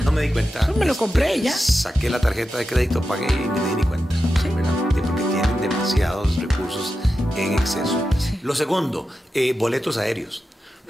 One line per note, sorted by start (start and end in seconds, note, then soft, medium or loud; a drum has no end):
0.00 0.44 A1 medium
0.08 kick loud
0.34 open hi-hat loud
0.62 0.73 D2 medium
0.62 kick loud
0.76 0.86 D2 medium
0.76 high conga medium
0.88 open hi-hat loud
1.15 kick loud
1.42 open hi-hat loud
1.42 high conga medium
1.69 1.80 A1 medium
1.69 kick loud
1.95 2.07 D2 medium
1.95 kick medium
1.95 open hi-hat loud
2.09 open hi-hat medium
2.09 high conga medium
2.23 kick loud
2.49 open hi-hat loud
2.75 2.87 E2 medium
2.75 3.53 G3 medium
2.75 3.53 B3 medium
2.75 3.54 D4 medium
2.75 3.54 F#4 medium
2.75 kick loud
2.75 closed hi-hat medium
2.90 3.00 E2 medium
2.90 closed hi-hat soft
2.90 high conga medium
3.02 open hi-hat medium
3.17 closed hi-hat medium
3.30 kick loud
3.30 clap loud
3.30 closed hi-hat medium
3.44 closed hi-hat medium
3.56 open hi-hat loud
3.56 high conga medium
3.70 closed hi-hat soft
3.83 4.04 E2 medium
3.83 kick loud
3.83 closed hi-hat medium
3.98 closed hi-hat soft
4.10 4.72 E2 medium
4.10 open hi-hat loud
4.23 4.87 G3 medium
4.23 4.87 B3 medium
4.23 4.87 D4 medium
4.23 4.88 F#4 loud
4.23 open hi-hat medium
4.23 high conga medium
4.36 kick loud
4.36 clap medium
4.50 closed hi-hat soft
4.64 open hi-hat loud
4.78 closed hi-hat medium
4.89 5.01 E2 medium
4.89 5.67 G3 medium
4.89 5.67 B3 medium
4.89 5.68 D4 medium
4.89 5.68 F#4 medium
4.89 kick loud
4.89 closed hi-hat medium
5.04 5.14 E2 medium
5.04 closed hi-hat medium
5.04 high conga medium
5.18 open hi-hat medium
5.31 closed hi-hat soft
5.43 kick loud
5.43 clap medium
5.43 closed hi-hat medium
5.58 closed hi-hat soft
5.70 clap medium
5.70 open hi-hat loud
5.70 high conga medium
5.84 closed hi-hat soft
5.97 6.08 E1 medium
5.97 kick loud
5.97 closed hi-hat medium
6.12 closed hi-hat soft
6.24 6.35 E2 medium
6.24 kick medium
6.24 open hi-hat medium
6.37 closed hi-hat soft
6.37 high conga medium
6.51 kick medium
6.51 clap loud
6.51 closed hi-hat medium
6.64 closed hi-hat soft
6.77 open hi-hat loud
6.92 closed hi-hat medium
7.03 7.16 A1 medium
7.03 7.81 G3 medium
7.03 7.82 B3 medium
7.03 7.82 D4 medium
7.03 7.82 E4 medium
7.03 kick medium
7.03 closed hi-hat medium
7.18 7.28 A1 medium
7.18 closed hi-hat medium
7.18 high conga medium
7.31 open hi-hat medium
7.46 closed hi-hat medium
7.58 kick loud
7.58 clap loud
7.58 closed hi-hat medium
7.73 closed hi-hat medium
7.85 open hi-hat loud
7.85 high conga medium
7.99 closed hi-hat medium
8.11 8.33 A1 medium
8.11 kick loud
8.11 closed hi-hat medium
8.26 closed hi-hat soft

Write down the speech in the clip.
No me di cuenta. me lo compré este, ya. Saqué la tarjeta de crédito, pagué y ni me di ni cuenta. Sí. Porque tienen demasiados recursos en exceso. Lo segundo, eh, boletos aéreos.